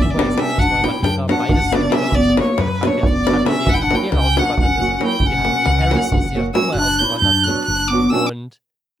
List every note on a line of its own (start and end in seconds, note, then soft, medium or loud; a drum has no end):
0.00 0.33 F#1 medium
0.00 0.12 E5 medium
0.04 0.14 C#4 medium
0.10 0.41 B3 medium
0.10 0.41 D5 medium
0.15 0.30 G3 soft
0.15 0.31 B3 soft
0.15 0.31 D4 medium
0.15 0.31 G4 medium
0.15 davul high medium
0.29 davul high soft
0.36 0.51 G3 medium
0.36 0.51 B3 medium
0.36 0.60 C#4 medium
0.36 0.51 D4 medium
0.36 0.51 G4 medium
0.36 0.61 E5 loud
0.36 davul high medium
0.58 0.85 F#1 medium
0.58 0.85 D4 loud
0.58 0.85 F#5 loud
0.58 davul low medium
0.82 0.96 F#3 medium
0.82 0.96 B3 medium
0.82 0.97 D4 medium
0.82 1.04 E4 medium
0.82 0.97 F#4 medium
0.82 1.02 G5 medium
0.82 davul high medium
0.94 davul high soft
1.03 1.30 F#2 loud
1.03 1.16 D4 medium
1.03 1.14 G5 loud
1.03 davul high medium
1.27 1.42 F#3 medium
1.27 1.42 B3 medium
1.27 1.43 D4 medium
1.27 1.49 D4 medium
1.27 1.43 F#4 medium
1.27 1.47 F#5 medium
1.27 davul high medium
1.48 1.86 F#1 medium
1.48 1.74 D4 medium
1.48 1.76 F#5 medium
1.48 davul low loud
1.72 1.85 F#3 medium
1.72 1.85 B3 medium
1.72 1.95 B3 medium
1.72 1.85 D4 medium
1.72 1.86 F#4 medium
1.72 1.95 D5 medium
1.72 davul high medium
1.82 davul high soft
1.90 2.04 F#3 medium
1.90 2.05 B3 medium
1.90 2.17 C#4 loud
1.90 2.05 D4 medium
1.90 2.06 F#4 medium
1.90 2.16 E5 loud
1.90 davul high medium
2.12 2.40 F#1 loud
2.12 2.39 B3 loud
2.12 2.38 D5 loud
2.12 davul low medium
2.37 2.51 F#3 medium
2.37 2.62 A#3 medium
2.37 2.52 B3 medium
2.37 2.52 D4 medium
2.37 2.52 F#4 medium
2.37 2.62 C#5 medium
2.37 davul high medium
2.48 davul high soft
2.58 2.85 F#2 loud
2.58 2.86 F#3 medium
2.58 2.88 B4 medium
2.58 davul high medium
2.83 2.96 F#3 medium
2.83 3.08 A#3 medium
2.83 2.97 B3 medium
2.83 2.97 D4 medium
2.83 2.97 F#4 medium
2.83 davul high medium
2.87 3.07 C#5 medium
3.03 3.41 F#1 medium
3.03 3.48 B3 medium
3.03 3.47 D5 loud
3.03 davul low loud
3.27 3.40 F#3 medium
3.27 3.41 B3 soft
3.27 3.41 D4 soft
3.27 3.41 F#4 medium
3.27 davul high medium
3.37 davul high soft
3.45 3.59 F#3 medium
3.45 3.59 B3 medium
3.45 3.60 D4 medium
3.45 3.60 F#4 medium
3.45 3.70 E5 loud
3.45 davul high medium
3.49 3.71 C#4 loud
3.67 3.94 F#1 medium
3.67 3.76 C#4 loud
3.67 3.75 F#5 loud
3.67 davul low loud
3.74 3.84 E4 medium
3.74 3.83 G5 medium
3.81 3.97 D4 loud
3.81 3.96 F#5 loud
3.91 4.05 F#3 medium
3.91 4.05 A#3 medium
3.91 4.06 C#4 medium
3.91 4.06 F#4 medium
3.91 davul high medium
3.95 4.14 E4 medium
3.95 4.13 G5 medium
4.01 davul high soft
4.12 4.39 C#2 loud
4.12 4.40 G5 loud
4.12 davul high medium
4.17 4.43 C#4 medium
4.36 4.51 F#3 medium
4.36 4.51 A#3 medium
4.36 4.51 C#4 medium
4.36 4.51 F#4 medium
4.36 4.58 F#5 medium
4.36 davul high medium
4.42 4.60 D4 medium
4.58 4.96 F#1 medium
4.58 4.99 F#5 medium
4.58 davul low loud
4.62 5.00 C#4 medium
4.80 4.94 F#3 medium
4.80 4.94 A#3 soft
4.80 4.94 C#4 soft
4.80 4.94 F#4 medium
4.91 davul high soft
5.00 5.14 F#3 medium
5.00 5.14 A#3 medium
5.00 5.15 C#4 medium
5.00 5.15 F#4 medium
5.00 davul high medium
5.04 5.26 E4 medium
5.04 5.28 G5 medium
5.20 5.48 F#1 loud
5.20 davul low medium
5.25 6.38 C#4 loud
5.25 6.38 F#5 loud
5.33 davul high soft
5.44 5.59 F#3 medium
5.44 5.60 A#3 soft
5.44 5.60 C#4 soft
5.44 5.61 F#4 medium
5.44 davul high medium
5.56 davul high soft
5.66 5.94 C#2 loud
5.66 davul high medium
5.91 6.05 F#3 medium
5.91 6.06 A#3 medium
5.91 6.06 C#4 medium
5.91 6.07 F#4 medium
5.91 davul high medium
6.02 davul high soft
6.11 6.50 F#1 medium
6.11 davul low loud
6.24 davul high soft
6.34 6.49 F#3 medium
6.34 6.49 A#3 medium
6.34 6.49 C#4 medium
6.34 6.50 F#4 medium
6.45 davul high soft
6.54 6.68 F#3 medium
6.54 6.69 A#3 medium
6.54 6.69 C#4 medium
6.54 6.75 C#4 medium
6.54 6.69 F#4 medium
6.54 6.74 E6 loud
6.54 davul high medium
6.65 davul high soft
6.74 7.02 F#1 medium
6.74 7.05 D4 loud
6.74 7.00 F#6 loud
6.98 7.14 F#3 medium
6.98 7.15 B3 medium
6.98 7.15 D4 medium
6.98 7.15 F#4 medium
6.98 7.18 G6 loud
7.03 7.23 E4 medium
7.19 7.49 F#2 loud
7.19 7.45 G6 loud
7.23 7.47 D4 loud
7.43 7.61 F#3 medium
7.43 7.68 D4 medium
7.43 7.64 F#6 medium
7.48 7.61 B3 medium
7.48 7.62 D4 medium
7.48 7.62 F#4 medium
7.64 8.06 F#1 medium
7.64 7.92 D4 medium
7.64 7.89 F#6 loud
7.88 8.14 B3 medium
7.88 8.11 D6 medium
7.92 8.05 F#3 medium
7.92 8.05 B3 soft
7.92 8.06 D4 soft
7.92 8.06 F#4 medium
8.10 8.25 F#3 medium
8.10 8.25 B3 medium
8.10 8.29 C#4 medium
8.10 8.26 D4 medium
8.10 8.28 E6 loud
8.14 8.26 F#4 medium
8.26 8.29 D6 loud